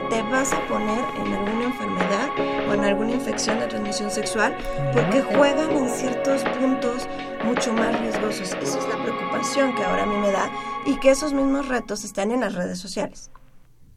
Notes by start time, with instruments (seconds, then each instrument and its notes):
Already playing: 808-style bass A#1, reed electric piano C#3 F3 G#3 C4 C#4, string section A#3 G#4 C#6
0.14 closed hi-hat
0.36 snare
0.51 snare, closed hi-hat
0.88 808-style bass G#1, closed hi-hat
1.09 kick
1.25 808-style bass A#2, closed hi-hat
1.47 snare
1.62 808-style bass G#1, closed hi-hat
2.00 snare, closed hi-hat
2.21 snare
2.37 reed electric piano C#3 F3 G#3 C#4, open hi-hat
2.58 snare
2.73 808-style bass A#1, reed electric piano C#3 F#3 A#3, string section A#3 F#4 C#5, kick, closed hi-hat
2.78 reed electric piano C#4
3.12 closed hi-hat
3.33 snare
3.48 snare, closed hi-hat
3.85 808-style bass G#1, closed hi-hat
4.23 808-style bass A#2, closed hi-hat
4.60 808-style bass G#1, kick, closed hi-hat
4.97 snare, closed hi-hat
5.34 reed electric piano C#3 F#3 A#3 D#4, snare, closed hi-hat
5.70 808-style bass A#1, reed electric piano C#3 F#3 A#3, closed hi-hat
5.75 reed electric piano C#4
6.08 closed hi-hat
6.29 snare
6.45 snare, closed hi-hat
6.82 808-style bass G#1, closed hi-hat
7.02 kick
7.19 closed hi-hat
7.40 snare
7.56 snare, closed hi-hat
7.75 808-style bass A#1, reed electric piano C#3 F#3 A#3, snare, closed hi-hat
7.80 reed electric piano D#4
7.93 snare, closed hi-hat
8.13 snare, closed hi-hat
8.30 808-style bass A#1, open hi-hat
8.52 snare
8.65 808-style bass A#1, reed electric piano C#3 F3, string section A#3 G#4 C#6, kick, crash
8.70 reed electric piano G#3 C4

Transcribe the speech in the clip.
te vas a poner en alguna enfermedad o en alguna infección de transmisión sexual, porque juegan en ciertos puntos mucho más riesgosos. Eso es la preocupación que ahora a mí me da y que esos mismos retos están en las redes sociales.